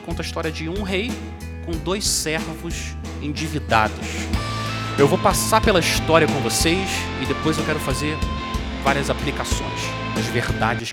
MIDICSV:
0, 0, Header, 1, 8, 480
1, 0, Start_track
1, 0, Key_signature, 0, "minor"
1, 0, Tempo, 649351
1, 1285, Time_signature, 4, 2, 24, 8
1, 7980, End_track
2, 0, Start_track
2, 0, Title_t, "Lead electric guitar"
2, 0, Program_c, 0, 29
2, 3231, Note_on_c, 0, 74, 101
2, 3444, Note_off_c, 0, 74, 0
2, 3468, Note_on_c, 0, 76, 102
2, 3706, Note_off_c, 0, 76, 0
2, 3712, Note_on_c, 0, 72, 99
2, 4193, Note_on_c, 0, 69, 88
2, 4194, Note_off_c, 0, 72, 0
2, 4405, Note_off_c, 0, 69, 0
2, 4425, Note_on_c, 0, 67, 92
2, 4905, Note_off_c, 0, 67, 0
2, 4914, Note_on_c, 0, 67, 85
2, 5147, Note_off_c, 0, 67, 0
2, 5154, Note_on_c, 0, 69, 87
2, 5387, Note_off_c, 0, 69, 0
2, 5396, Note_on_c, 0, 74, 97
2, 5625, Note_off_c, 0, 74, 0
2, 5628, Note_on_c, 0, 72, 87
2, 5852, Note_off_c, 0, 72, 0
2, 5861, Note_on_c, 0, 72, 91
2, 6302, Note_off_c, 0, 72, 0
2, 7042, Note_on_c, 0, 71, 91
2, 7264, Note_off_c, 0, 71, 0
2, 7272, Note_on_c, 0, 72, 88
2, 7515, Note_on_c, 0, 79, 112
2, 7522, Note_off_c, 0, 72, 0
2, 7980, Note_off_c, 0, 79, 0
2, 7980, End_track
3, 0, Start_track
3, 0, Title_t, "Distorted electric guitar"
3, 0, Program_c, 1, 30
3, 3199, Note_on_c, 1, 45, 91
3, 3204, Note_on_c, 1, 52, 92
3, 3210, Note_on_c, 1, 57, 87
3, 3216, Note_on_c, 1, 60, 95
3, 3220, Note_on_c, 1, 64, 100
3, 3435, Note_off_c, 1, 52, 0
3, 3444, Note_on_c, 1, 52, 77
3, 3446, Note_off_c, 1, 57, 0
3, 3449, Note_on_c, 1, 57, 78
3, 3451, Note_off_c, 1, 60, 0
3, 3452, Note_off_c, 1, 64, 0
3, 3454, Note_on_c, 1, 60, 92
3, 3461, Note_on_c, 1, 64, 89
3, 3553, Note_off_c, 1, 64, 0
3, 3562, Note_on_c, 1, 64, 84
3, 3570, Note_off_c, 1, 60, 0
3, 3573, Note_on_c, 1, 60, 60
3, 3576, Note_off_c, 1, 57, 0
3, 3579, Note_on_c, 1, 57, 59
3, 3667, Note_off_c, 1, 45, 0
3, 3673, Note_off_c, 1, 52, 0
3, 3676, Note_on_c, 1, 45, 91
3, 3682, Note_on_c, 1, 52, 100
3, 3683, Note_off_c, 1, 57, 0
3, 3686, Note_off_c, 1, 64, 0
3, 3686, Note_on_c, 1, 57, 93
3, 3687, Note_off_c, 1, 60, 0
3, 3690, Note_on_c, 1, 60, 89
3, 3695, Note_on_c, 1, 64, 94
3, 3911, Note_off_c, 1, 52, 0
3, 3920, Note_on_c, 1, 52, 79
3, 3923, Note_off_c, 1, 57, 0
3, 3926, Note_on_c, 1, 57, 87
3, 3929, Note_off_c, 1, 60, 0
3, 3931, Note_off_c, 1, 64, 0
3, 3932, Note_on_c, 1, 60, 85
3, 3940, Note_on_c, 1, 64, 88
3, 4028, Note_off_c, 1, 64, 0
3, 4037, Note_on_c, 1, 64, 83
3, 4048, Note_off_c, 1, 60, 0
3, 4051, Note_on_c, 1, 60, 74
3, 4056, Note_off_c, 1, 57, 0
3, 4059, Note_on_c, 1, 57, 64
3, 4162, Note_off_c, 1, 45, 0
3, 4276, Note_off_c, 1, 64, 0
3, 4284, Note_off_c, 1, 52, 0
3, 4284, Note_on_c, 1, 64, 75
3, 4294, Note_off_c, 1, 60, 0
3, 4297, Note_on_c, 1, 60, 73
3, 4301, Note_off_c, 1, 57, 0
3, 4304, Note_on_c, 1, 57, 65
3, 4400, Note_on_c, 1, 52, 80
3, 4406, Note_off_c, 1, 57, 0
3, 4409, Note_on_c, 1, 57, 78
3, 4412, Note_off_c, 1, 64, 0
3, 4414, Note_off_c, 1, 60, 0
3, 4417, Note_on_c, 1, 60, 85
3, 4421, Note_on_c, 1, 64, 85
3, 4514, Note_off_c, 1, 64, 0
3, 4523, Note_on_c, 1, 64, 73
3, 4532, Note_off_c, 1, 60, 0
3, 4535, Note_on_c, 1, 60, 62
3, 4540, Note_off_c, 1, 57, 0
3, 4543, Note_on_c, 1, 57, 60
3, 4751, Note_off_c, 1, 64, 0
3, 4760, Note_on_c, 1, 64, 102
3, 4762, Note_off_c, 1, 60, 0
3, 4763, Note_off_c, 1, 52, 0
3, 4765, Note_on_c, 1, 60, 89
3, 4770, Note_off_c, 1, 57, 0
3, 4773, Note_on_c, 1, 57, 81
3, 4777, Note_on_c, 1, 52, 76
3, 4780, Note_on_c, 1, 45, 75
3, 4869, Note_off_c, 1, 64, 0
3, 4878, Note_off_c, 1, 52, 0
3, 4879, Note_off_c, 1, 45, 0
3, 4881, Note_on_c, 1, 53, 85
3, 4888, Note_off_c, 1, 57, 0
3, 4891, Note_on_c, 1, 57, 95
3, 4894, Note_off_c, 1, 60, 0
3, 4897, Note_on_c, 1, 60, 107
3, 4904, Note_on_c, 1, 65, 96
3, 4992, Note_off_c, 1, 65, 0
3, 5001, Note_on_c, 1, 65, 75
3, 5007, Note_off_c, 1, 60, 0
3, 5010, Note_on_c, 1, 60, 68
3, 5018, Note_off_c, 1, 57, 0
3, 5020, Note_on_c, 1, 57, 69
3, 5112, Note_off_c, 1, 53, 0
3, 5121, Note_on_c, 1, 53, 94
3, 5126, Note_off_c, 1, 57, 0
3, 5129, Note_on_c, 1, 57, 81
3, 5133, Note_off_c, 1, 65, 0
3, 5135, Note_off_c, 1, 60, 0
3, 5138, Note_on_c, 1, 60, 102
3, 5141, Note_on_c, 1, 65, 99
3, 5349, Note_off_c, 1, 53, 0
3, 5358, Note_on_c, 1, 53, 77
3, 5361, Note_off_c, 1, 57, 0
3, 5364, Note_on_c, 1, 57, 78
3, 5368, Note_off_c, 1, 65, 0
3, 5369, Note_off_c, 1, 60, 0
3, 5372, Note_on_c, 1, 60, 81
3, 5377, Note_on_c, 1, 65, 90
3, 5469, Note_off_c, 1, 65, 0
3, 5478, Note_on_c, 1, 65, 78
3, 5485, Note_off_c, 1, 60, 0
3, 5488, Note_on_c, 1, 60, 75
3, 5496, Note_off_c, 1, 57, 0
3, 5499, Note_on_c, 1, 57, 72
3, 5590, Note_off_c, 1, 53, 0
3, 5599, Note_on_c, 1, 53, 93
3, 5601, Note_off_c, 1, 57, 0
3, 5604, Note_on_c, 1, 57, 94
3, 5609, Note_off_c, 1, 60, 0
3, 5609, Note_off_c, 1, 65, 0
3, 5612, Note_on_c, 1, 60, 93
3, 5618, Note_on_c, 1, 65, 114
3, 5823, Note_off_c, 1, 53, 0
3, 5832, Note_on_c, 1, 53, 86
3, 5835, Note_off_c, 1, 57, 0
3, 5838, Note_on_c, 1, 57, 87
3, 5844, Note_off_c, 1, 60, 0
3, 5845, Note_off_c, 1, 65, 0
3, 5847, Note_on_c, 1, 60, 82
3, 5854, Note_on_c, 1, 65, 96
3, 5939, Note_off_c, 1, 65, 0
3, 5948, Note_on_c, 1, 65, 79
3, 5956, Note_off_c, 1, 60, 0
3, 5959, Note_on_c, 1, 60, 77
3, 5966, Note_off_c, 1, 57, 0
3, 5969, Note_on_c, 1, 57, 59
3, 6183, Note_off_c, 1, 65, 0
3, 6191, Note_on_c, 1, 65, 77
3, 6197, Note_off_c, 1, 53, 0
3, 6200, Note_off_c, 1, 60, 0
3, 6202, Note_on_c, 1, 60, 69
3, 6207, Note_off_c, 1, 57, 0
3, 6210, Note_on_c, 1, 57, 64
3, 6307, Note_on_c, 1, 53, 67
3, 6314, Note_off_c, 1, 57, 0
3, 6316, Note_on_c, 1, 57, 85
3, 6320, Note_off_c, 1, 60, 0
3, 6322, Note_off_c, 1, 65, 0
3, 6323, Note_on_c, 1, 60, 77
3, 6331, Note_on_c, 1, 65, 84
3, 6421, Note_off_c, 1, 65, 0
3, 6430, Note_on_c, 1, 65, 65
3, 6440, Note_off_c, 1, 60, 0
3, 6443, Note_on_c, 1, 60, 71
3, 6448, Note_off_c, 1, 57, 0
3, 6451, Note_on_c, 1, 57, 53
3, 6654, Note_off_c, 1, 65, 0
3, 6663, Note_on_c, 1, 65, 85
3, 6670, Note_off_c, 1, 60, 0
3, 6673, Note_off_c, 1, 57, 0
3, 6673, Note_on_c, 1, 60, 87
3, 6674, Note_off_c, 1, 53, 0
3, 6676, Note_on_c, 1, 57, 81
3, 6684, Note_on_c, 1, 53, 75
3, 6783, Note_off_c, 1, 53, 0
3, 6792, Note_on_c, 1, 53, 75
3, 6794, Note_off_c, 1, 57, 0
3, 6797, Note_on_c, 1, 57, 84
3, 6801, Note_off_c, 1, 60, 0
3, 6801, Note_off_c, 1, 65, 0
3, 6804, Note_on_c, 1, 60, 79
3, 6810, Note_on_c, 1, 65, 81
3, 6894, Note_off_c, 1, 65, 0
3, 6903, Note_on_c, 1, 65, 78
3, 6908, Note_off_c, 1, 60, 0
3, 6911, Note_on_c, 1, 60, 72
3, 6917, Note_off_c, 1, 57, 0
3, 6920, Note_on_c, 1, 57, 62
3, 7017, Note_off_c, 1, 65, 0
3, 7022, Note_off_c, 1, 53, 0
3, 7031, Note_on_c, 1, 45, 94
3, 7036, Note_on_c, 1, 52, 87
3, 7039, Note_off_c, 1, 57, 0
3, 7042, Note_on_c, 1, 57, 100
3, 7045, Note_off_c, 1, 60, 0
3, 7048, Note_on_c, 1, 60, 102
3, 7051, Note_on_c, 1, 64, 98
3, 7263, Note_off_c, 1, 52, 0
3, 7266, Note_on_c, 1, 52, 81
3, 7272, Note_off_c, 1, 57, 0
3, 7275, Note_on_c, 1, 57, 87
3, 7278, Note_off_c, 1, 60, 0
3, 7281, Note_on_c, 1, 60, 84
3, 7284, Note_off_c, 1, 64, 0
3, 7287, Note_on_c, 1, 64, 86
3, 7384, Note_off_c, 1, 64, 0
3, 7387, Note_on_c, 1, 64, 83
3, 7396, Note_off_c, 1, 60, 0
3, 7399, Note_on_c, 1, 60, 74
3, 7405, Note_off_c, 1, 57, 0
3, 7408, Note_on_c, 1, 57, 69
3, 7502, Note_off_c, 1, 45, 0
3, 7505, Note_on_c, 1, 45, 93
3, 7508, Note_off_c, 1, 52, 0
3, 7511, Note_off_c, 1, 57, 0
3, 7511, Note_on_c, 1, 52, 92
3, 7514, Note_on_c, 1, 57, 100
3, 7516, Note_off_c, 1, 60, 0
3, 7519, Note_on_c, 1, 60, 111
3, 7523, Note_off_c, 1, 64, 0
3, 7526, Note_on_c, 1, 64, 103
3, 7740, Note_off_c, 1, 52, 0
3, 7743, Note_on_c, 1, 52, 97
3, 7747, Note_off_c, 1, 57, 0
3, 7750, Note_on_c, 1, 57, 78
3, 7755, Note_off_c, 1, 60, 0
3, 7758, Note_on_c, 1, 60, 91
3, 7759, Note_off_c, 1, 64, 0
3, 7762, Note_on_c, 1, 64, 95
3, 7857, Note_off_c, 1, 64, 0
3, 7866, Note_on_c, 1, 64, 80
3, 7876, Note_off_c, 1, 60, 0
3, 7879, Note_off_c, 1, 57, 0
3, 7879, Note_on_c, 1, 60, 70
3, 7888, Note_on_c, 1, 57, 60
3, 7980, Note_off_c, 1, 45, 0
3, 7980, Note_off_c, 1, 52, 0
3, 7980, Note_off_c, 1, 57, 0
3, 7980, Note_off_c, 1, 60, 0
3, 7980, Note_off_c, 1, 64, 0
3, 7980, End_track
4, 0, Start_track
4, 0, Title_t, "Distorted electric guitar"
4, 0, Program_c, 2, 30
4, 3806, Note_on_c, 2, 64, 78
4, 3817, Note_on_c, 2, 60, 70
4, 3829, Note_on_c, 2, 57, 68
4, 3937, Note_off_c, 2, 64, 0
4, 3938, Note_off_c, 2, 57, 0
4, 3942, Note_off_c, 2, 60, 0
4, 4639, Note_on_c, 2, 45, 87
4, 4646, Note_on_c, 2, 52, 111
4, 4653, Note_on_c, 2, 57, 94
4, 4658, Note_on_c, 2, 60, 92
4, 4661, Note_on_c, 2, 64, 104
4, 4746, Note_off_c, 2, 64, 0
4, 4765, Note_off_c, 2, 60, 0
4, 4778, Note_off_c, 2, 57, 0
4, 4868, Note_off_c, 2, 45, 0
4, 4870, Note_off_c, 2, 52, 0
4, 5709, Note_on_c, 2, 65, 78
4, 5725, Note_on_c, 2, 60, 74
4, 5736, Note_on_c, 2, 57, 62
4, 5833, Note_off_c, 2, 65, 0
4, 5838, Note_off_c, 2, 60, 0
4, 5839, Note_off_c, 2, 57, 0
4, 6553, Note_on_c, 2, 53, 93
4, 6556, Note_on_c, 2, 57, 97
4, 6566, Note_on_c, 2, 60, 104
4, 6570, Note_on_c, 2, 65, 106
4, 6656, Note_off_c, 2, 65, 0
4, 6673, Note_off_c, 2, 60, 0
4, 6679, Note_off_c, 2, 57, 0
4, 6772, Note_off_c, 2, 53, 0
4, 7625, Note_on_c, 2, 64, 75
4, 7636, Note_on_c, 2, 60, 76
4, 7649, Note_on_c, 2, 57, 68
4, 7743, Note_off_c, 2, 57, 0
4, 7747, Note_off_c, 2, 60, 0
4, 7748, Note_off_c, 2, 64, 0
4, 7980, End_track
5, 0, Start_track
5, 0, Title_t, "Clean electric guitar"
5, 0, Program_c, 3, 27
5, 0, Note_on_c, 3, 40, 69
5, 0, Note_on_c, 3, 56, 53
5, 0, Note_on_c, 3, 68, 68
5, 83, Note_on_c, 3, 59, 57
5, 326, Note_on_c, 3, 52, 58
5, 561, Note_off_c, 3, 59, 0
5, 566, Note_off_c, 3, 40, 0
5, 570, Note_on_c, 3, 59, 56
5, 796, Note_off_c, 3, 56, 0
5, 805, Note_on_c, 3, 56, 59
5, 1040, Note_off_c, 3, 59, 0
5, 1048, Note_off_c, 3, 68, 0
5, 1049, Note_on_c, 3, 59, 60
5, 1286, Note_off_c, 3, 56, 0
5, 1288, Note_off_c, 3, 59, 0
5, 1292, Note_on_c, 3, 48, 67
5, 1525, Note_on_c, 3, 57, 59
5, 1774, Note_on_c, 3, 67, 69
5, 2009, Note_on_c, 3, 64, 54
5, 2247, Note_off_c, 3, 57, 0
5, 2249, Note_off_c, 3, 64, 0
5, 2251, Note_on_c, 3, 40, 62
5, 2252, Note_off_c, 3, 48, 0
5, 2252, Note_off_c, 3, 67, 0
5, 2495, Note_on_c, 3, 59, 58
5, 2734, Note_on_c, 3, 55, 56
5, 2913, Note_off_c, 3, 52, 0
5, 2961, Note_off_c, 3, 59, 0
5, 2969, Note_on_c, 3, 59, 57
5, 3210, Note_off_c, 3, 59, 0
5, 3211, Note_off_c, 3, 40, 0
5, 3212, Note_off_c, 3, 55, 0
5, 7980, End_track
6, 0, Start_track
6, 0, Title_t, "Picked electric bass"
6, 0, Program_c, 4, 34
6, 79, Note_on_c, 4, 40, 74
6, 502, Note_off_c, 4, 40, 0
6, 561, Note_on_c, 4, 40, 76
6, 984, Note_off_c, 4, 40, 0
6, 1048, Note_on_c, 4, 40, 72
6, 1257, Note_off_c, 4, 40, 0
6, 1279, Note_on_c, 4, 36, 81
6, 1493, Note_off_c, 4, 36, 0
6, 1522, Note_on_c, 4, 36, 76
6, 2001, Note_off_c, 4, 36, 0
6, 2001, Note_on_c, 4, 39, 77
6, 2215, Note_off_c, 4, 39, 0
6, 2243, Note_on_c, 4, 40, 80
6, 2456, Note_off_c, 4, 40, 0
6, 2485, Note_on_c, 4, 40, 84
6, 2908, Note_off_c, 4, 40, 0
6, 2970, Note_on_c, 4, 40, 72
6, 3180, Note_off_c, 4, 40, 0
6, 3201, Note_on_c, 4, 33, 98
6, 3835, Note_off_c, 4, 33, 0
6, 3926, Note_on_c, 4, 33, 98
6, 4137, Note_off_c, 4, 33, 0
6, 4165, Note_on_c, 4, 33, 91
6, 4377, Note_off_c, 4, 33, 0
6, 4401, Note_on_c, 4, 33, 108
6, 4824, Note_off_c, 4, 33, 0
6, 4884, Note_on_c, 4, 29, 94
6, 5305, Note_off_c, 4, 29, 0
6, 5365, Note_on_c, 4, 29, 102
6, 5785, Note_off_c, 4, 29, 0
6, 5839, Note_on_c, 4, 41, 91
6, 6051, Note_off_c, 4, 41, 0
6, 6077, Note_on_c, 4, 38, 96
6, 6185, Note_off_c, 4, 38, 0
6, 6316, Note_on_c, 4, 36, 87
6, 6948, Note_off_c, 4, 36, 0
6, 7036, Note_on_c, 4, 33, 106
6, 7667, Note_off_c, 4, 33, 0
6, 7749, Note_on_c, 4, 33, 107
6, 7963, Note_off_c, 4, 33, 0
6, 7980, End_track
7, 0, Start_track
7, 0, Title_t, "Muted distorted electric guitar strokes"
7, 3934, Note_on_c, 9, 29, 50
7, 4008, Note_off_c, 9, 29, 0
7, 5835, Note_on_c, 9, 29, 44
7, 5909, Note_off_c, 9, 29, 0
7, 7745, Note_on_c, 9, 29, 46
7, 7819, Note_off_c, 9, 29, 0
7, 7980, End_track
8, 0, Start_track
8, 0, Title_t, "Drums"
8, 78, Note_on_c, 9, 42, 50
8, 79, Note_on_c, 9, 36, 74
8, 152, Note_off_c, 9, 42, 0
8, 153, Note_off_c, 9, 36, 0
8, 319, Note_on_c, 9, 42, 69
8, 393, Note_off_c, 9, 42, 0
8, 562, Note_on_c, 9, 36, 78
8, 564, Note_on_c, 9, 42, 55
8, 635, Note_off_c, 9, 36, 0
8, 638, Note_off_c, 9, 42, 0
8, 803, Note_on_c, 9, 42, 73
8, 807, Note_on_c, 9, 38, 91
8, 876, Note_off_c, 9, 42, 0
8, 881, Note_off_c, 9, 38, 0
8, 1037, Note_on_c, 9, 42, 48
8, 1111, Note_off_c, 9, 42, 0
8, 1278, Note_on_c, 9, 42, 74
8, 1280, Note_on_c, 9, 36, 96
8, 1352, Note_off_c, 9, 42, 0
8, 1354, Note_off_c, 9, 36, 0
8, 1520, Note_on_c, 9, 42, 51
8, 1521, Note_on_c, 9, 36, 70
8, 1594, Note_off_c, 9, 42, 0
8, 1595, Note_off_c, 9, 36, 0
8, 1758, Note_on_c, 9, 42, 68
8, 1762, Note_on_c, 9, 38, 90
8, 1832, Note_off_c, 9, 42, 0
8, 1836, Note_off_c, 9, 38, 0
8, 1998, Note_on_c, 9, 42, 54
8, 2001, Note_on_c, 9, 36, 73
8, 2072, Note_off_c, 9, 42, 0
8, 2075, Note_off_c, 9, 36, 0
8, 2245, Note_on_c, 9, 38, 50
8, 2319, Note_off_c, 9, 38, 0
8, 2487, Note_on_c, 9, 38, 55
8, 2561, Note_off_c, 9, 38, 0
8, 2725, Note_on_c, 9, 38, 60
8, 2799, Note_off_c, 9, 38, 0
8, 2846, Note_on_c, 9, 38, 66
8, 2920, Note_off_c, 9, 38, 0
8, 2965, Note_on_c, 9, 38, 76
8, 3039, Note_off_c, 9, 38, 0
8, 3090, Note_on_c, 9, 38, 73
8, 3164, Note_off_c, 9, 38, 0
8, 3204, Note_on_c, 9, 36, 113
8, 3204, Note_on_c, 9, 49, 121
8, 3278, Note_off_c, 9, 36, 0
8, 3278, Note_off_c, 9, 49, 0
8, 3444, Note_on_c, 9, 51, 68
8, 3518, Note_off_c, 9, 51, 0
8, 3571, Note_on_c, 9, 38, 35
8, 3645, Note_off_c, 9, 38, 0
8, 3681, Note_on_c, 9, 51, 94
8, 3686, Note_on_c, 9, 38, 98
8, 3755, Note_off_c, 9, 51, 0
8, 3760, Note_off_c, 9, 38, 0
8, 3924, Note_on_c, 9, 51, 70
8, 3925, Note_on_c, 9, 36, 78
8, 3998, Note_off_c, 9, 51, 0
8, 3999, Note_off_c, 9, 36, 0
8, 4163, Note_on_c, 9, 51, 98
8, 4164, Note_on_c, 9, 36, 126
8, 4237, Note_off_c, 9, 51, 0
8, 4238, Note_off_c, 9, 36, 0
8, 4401, Note_on_c, 9, 51, 72
8, 4404, Note_on_c, 9, 36, 91
8, 4475, Note_off_c, 9, 51, 0
8, 4478, Note_off_c, 9, 36, 0
8, 4641, Note_on_c, 9, 51, 105
8, 4646, Note_on_c, 9, 38, 112
8, 4715, Note_off_c, 9, 51, 0
8, 4720, Note_off_c, 9, 38, 0
8, 4881, Note_on_c, 9, 57, 108
8, 4883, Note_on_c, 9, 36, 106
8, 4955, Note_off_c, 9, 57, 0
8, 4957, Note_off_c, 9, 36, 0
8, 5358, Note_on_c, 9, 51, 78
8, 5432, Note_off_c, 9, 51, 0
8, 5486, Note_on_c, 9, 38, 35
8, 5560, Note_off_c, 9, 38, 0
8, 5603, Note_on_c, 9, 51, 106
8, 5608, Note_on_c, 9, 38, 106
8, 5677, Note_off_c, 9, 51, 0
8, 5682, Note_off_c, 9, 38, 0
8, 5840, Note_on_c, 9, 36, 83
8, 5842, Note_on_c, 9, 51, 82
8, 5914, Note_off_c, 9, 36, 0
8, 5916, Note_off_c, 9, 51, 0
8, 6076, Note_on_c, 9, 51, 109
8, 6078, Note_on_c, 9, 36, 114
8, 6150, Note_off_c, 9, 51, 0
8, 6152, Note_off_c, 9, 36, 0
8, 6313, Note_on_c, 9, 51, 86
8, 6316, Note_on_c, 9, 36, 94
8, 6387, Note_off_c, 9, 51, 0
8, 6390, Note_off_c, 9, 36, 0
8, 6551, Note_on_c, 9, 51, 104
8, 6556, Note_on_c, 9, 38, 116
8, 6625, Note_off_c, 9, 51, 0
8, 6630, Note_off_c, 9, 38, 0
8, 6792, Note_on_c, 9, 51, 77
8, 6866, Note_off_c, 9, 51, 0
8, 7031, Note_on_c, 9, 51, 108
8, 7033, Note_on_c, 9, 36, 110
8, 7105, Note_off_c, 9, 51, 0
8, 7107, Note_off_c, 9, 36, 0
8, 7274, Note_on_c, 9, 51, 71
8, 7348, Note_off_c, 9, 51, 0
8, 7508, Note_on_c, 9, 51, 92
8, 7512, Note_on_c, 9, 38, 108
8, 7582, Note_off_c, 9, 51, 0
8, 7586, Note_off_c, 9, 38, 0
8, 7750, Note_on_c, 9, 36, 85
8, 7751, Note_on_c, 9, 51, 81
8, 7824, Note_off_c, 9, 36, 0
8, 7824, Note_off_c, 9, 51, 0
8, 7980, End_track
0, 0, End_of_file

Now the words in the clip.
conta a história de um rei com dois servos endividados. Eu vou passar pela história com vocês e depois eu quero fazer várias aplicações, as verdades